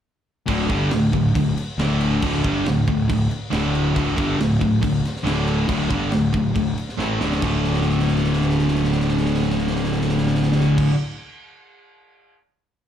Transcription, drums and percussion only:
0.48 kick, crash
0.70 kick, crash
0.91 snare, crash
1.12 kick, crash
1.35 kick, crash
1.57 crash
1.79 snare, crash
2.01 crash
2.22 kick, crash
2.44 kick, crash
2.66 snare, crash
2.88 kick, crash
3.10 kick, crash
3.31 crash
3.52 snare, crash
3.75 crash
3.96 kick, crash
4.18 kick, crash
4.40 snare, crash
4.61 kick, crash
4.83 kick, crash
5.05 snare, crash
5.16 snare
5.26 snare, crash
5.47 crash
5.69 kick, crash
5.91 kick, crash
6.12 snare, crash
6.34 kick, crash
6.56 kick, crash
6.78 crash
6.89 snare
6.99 snare
7.21 snare
7.32 snare
7.42 kick, crash
7.64 snare
7.74 snare
7.82 snare
7.90 snare
7.99 snare
8.08 snare
8.16 snare
8.24 snare
8.33 snare
8.41 snare
8.50 snare
8.59 snare
8.68 snare
8.75 snare
8.84 snare
8.92 snare
9.00 snare
9.09 snare
9.17 snare
9.26 snare
9.34 snare
9.42 snare
9.50 snare
9.59 snare
9.67 snare
9.76 snare
9.84 snare
9.92 snare
10.01 snare
10.09 snare
10.18 snare
10.27 snare
10.35 snare
10.43 snare
10.52 snare
10.61 snare
10.78 kick, crash

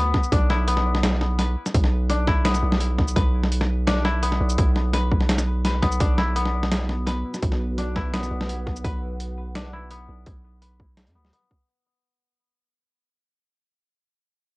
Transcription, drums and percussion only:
0.14 kick, snare
0.23 shaker
0.32 kick, snare, closed hi-hat
0.50 snare
0.68 closed hi-hat
0.77 snare
0.95 snare
1.03 snare, closed hi-hat
1.21 snare
1.39 snare, closed hi-hat
1.66 snare, shaker
1.74 kick, closed hi-hat
1.84 snare
2.09 snare, closed hi-hat
2.27 kick, snare
2.45 snare, closed hi-hat
2.54 snare, shaker
2.72 snare
2.80 closed hi-hat
2.98 kick, snare
3.08 shaker
3.16 kick, snare, closed hi-hat
3.43 snare
3.52 closed hi-hat
3.61 snare
3.87 snare, closed hi-hat
4.05 snare
4.23 closed hi-hat
4.32 snare
4.50 shaker
4.58 kick, closed hi-hat
4.76 snare
4.94 snare, closed hi-hat
5.12 kick
5.21 snare
5.29 snare, closed hi-hat
5.38 snare, shaker
5.65 snare, closed hi-hat
5.83 kick, snare, closed hi-hat
5.92 shaker
6.00 kick, snare, closed hi-hat
6.18 snare
6.36 closed hi-hat
6.46 snare
6.63 snare
6.72 snare, closed hi-hat
6.89 snare
7.07 snare, closed hi-hat
7.34 snare, shaker
7.42 kick, closed hi-hat
7.52 snare
7.78 snare, closed hi-hat
7.96 kick, snare
8.13 snare, closed hi-hat
8.23 snare, shaker
8.41 snare
8.49 closed hi-hat
8.67 kick, snare
8.76 shaker
8.85 kick, closed hi-hat
9.20 closed hi-hat
9.55 snare, closed hi-hat
9.91 closed hi-hat
10.26 kick, closed hi-hat
10.62 closed hi-hat
10.80 kick
10.97 snare, closed hi-hat
11.07 closed hi-hat
11.25 snare
11.33 closed hi-hat
11.51 kick

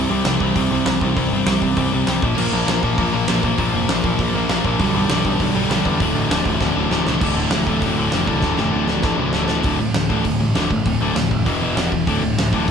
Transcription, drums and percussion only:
0.25 snare, open hi-hat
0.40 kick
0.56 kick, open hi-hat
0.86 snare, open hi-hat
1.01 kick
1.17 kick, open hi-hat
1.46 snare, open hi-hat
1.62 kick
1.77 kick, open hi-hat
2.07 snare, open hi-hat
2.22 kick
2.38 crash
2.68 snare, open hi-hat
2.83 kick
2.98 kick, open hi-hat
3.28 snare, open hi-hat
3.43 kick
3.58 kick, open hi-hat
3.89 snare, open hi-hat
4.04 kick
4.19 kick, open hi-hat
4.49 snare, open hi-hat
4.65 kick
4.80 kick, open hi-hat
5.09 snare, open hi-hat
5.25 kick
5.40 kick, open hi-hat
5.71 snare, open hi-hat
5.85 kick
6.00 kick, open hi-hat
6.31 snare, open hi-hat
6.45 kick
6.61 kick, snare
6.91 snare
7.07 snare
7.21 kick, crash
7.51 snare, open hi-hat
7.67 kick
7.82 kick, open hi-hat
8.12 snare, open hi-hat
8.27 kick
8.42 kick, snare
8.57 snare
8.88 snare
9.02 kick, snare
9.33 snare
9.48 snare
9.63 kick, open hi-hat
9.94 snare, open hi-hat
10.10 kick
10.24 kick, open hi-hat
10.55 snare, open hi-hat
10.71 kick
10.86 kick, open hi-hat
11.16 snare, open hi-hat
11.31 kick
11.46 kick, open hi-hat
11.77 snare, open hi-hat
11.92 kick
12.07 kick, open hi-hat
12.38 snare, open hi-hat
12.53 kick

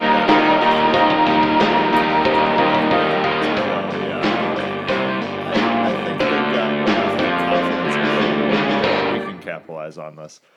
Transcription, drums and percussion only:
0.28 snare, closed hi-hat, cowbell
0.61 closed hi-hat
0.78 closed hi-hat
0.94 kick, closed hi-hat, cowbell
1.10 kick
1.27 kick, snare, closed hi-hat
1.43 kick, snare
1.60 snare, closed hi-hat, cowbell
1.76 closed hi-hat
1.92 closed hi-hat
2.09 closed hi-hat
2.25 kick, cowbell
2.58 kick, cowbell
2.75 kick
2.91 kick, cowbell
3.24 kick
3.42 snare
3.57 kick, closed hi-hat, cowbell
3.90 closed hi-hat
4.23 snare, closed hi-hat, cowbell
4.41 snare
4.56 closed hi-hat, cowbell
4.88 kick, closed hi-hat, cowbell
5.21 closed hi-hat
5.54 snare, closed hi-hat, cowbell
5.87 closed hi-hat, cowbell
6.20 kick, closed hi-hat, cowbell
6.54 closed hi-hat
6.86 snare, closed hi-hat, cowbell
7.04 snare
7.19 kick, closed hi-hat, cowbell
7.52 snare, cowbell
7.70 snare
8.03 snare
8.17 snare, cowbell
8.49 snare, cowbell
8.69 snare
8.83 kick, crash, cowbell

